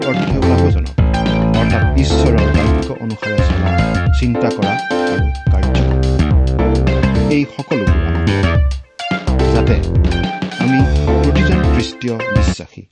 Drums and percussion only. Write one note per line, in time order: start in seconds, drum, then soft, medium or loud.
0.02 closed hi-hat medium
0.14 snare medium
0.17 snare medium
0.19 snare medium
0.22 snare medium
0.22 snare loud
0.27 snare loud
0.27 closed hi-hat medium
0.42 open hi-hat medium
0.58 closed hi-hat medium
0.70 kick medium
0.86 closed hi-hat soft
0.98 kick loud
1.14 cross-stick medium
1.14 closed hi-hat medium
1.26 snare loud
1.42 cross-stick soft
1.54 open hi-hat medium
1.70 closed hi-hat medium
1.82 kick loud
1.98 closed hi-hat medium
2.26 closed hi-hat medium
2.38 snare loud
2.54 closed hi-hat soft
2.57 closed hi-hat soft
2.60 closed hi-hat soft
2.63 kick medium
2.63 closed hi-hat soft
2.66 closed hi-hat soft
2.66 open hi-hat medium
2.75 closed hi-hat soft
2.78 closed hi-hat soft
2.82 closed hi-hat medium
3.10 closed hi-hat soft
3.22 cross-stick soft
3.38 kick loud
3.38 closed hi-hat medium
3.50 snare loud
3.66 cross-stick medium
3.78 open hi-hat medium
3.94 closed hi-hat medium
4.06 kick loud
4.22 closed hi-hat medium
4.51 closed hi-hat medium
4.62 snare loud
4.79 closed hi-hat medium
4.91 open hi-hat medium
4.99 open hi-hat soft
5.07 closed hi-hat medium
5.07 open hi-hat soft
5.13 open hi-hat soft
5.19 kick medium
5.35 closed hi-hat soft
5.47 kick loud
5.63 cross-stick medium
5.63 closed hi-hat medium
5.75 snare loud
5.91 cross-stick medium
6.03 open hi-hat medium
6.19 closed hi-hat medium
6.31 kick loud
6.47 closed hi-hat medium
6.75 closed hi-hat medium
6.87 snare loud
7.03 closed hi-hat medium
7.15 kick medium
7.15 open hi-hat medium
7.31 closed hi-hat medium
7.59 closed hi-hat soft
7.71 cross-stick soft
7.87 kick loud
7.87 closed hi-hat medium
8.15 cross-stick medium
8.27 open hi-hat medium
8.43 closed hi-hat medium
8.55 kick loud
8.71 closed hi-hat medium
8.99 closed hi-hat medium
9.11 snare loud
9.27 closed hi-hat medium
9.39 open hi-hat medium
9.45 open hi-hat soft
9.49 open hi-hat soft
9.55 closed hi-hat medium
9.67 kick medium
9.67 snare medium
9.83 closed hi-hat soft
9.95 kick loud
10.04 snare medium
10.11 closed hi-hat medium
10.23 snare medium
10.42 snare loud
10.51 open hi-hat medium
10.61 snare loud
10.68 closed hi-hat medium
10.79 kick loud
10.79 crash medium
10.96 closed hi-hat medium
11.24 closed hi-hat medium
11.36 snare loud
11.52 closed hi-hat medium
11.63 kick medium
11.63 open hi-hat medium
11.80 closed hi-hat medium
12.08 closed hi-hat soft
12.20 cross-stick soft
12.36 kick loud
12.36 closed hi-hat medium
12.48 snare loud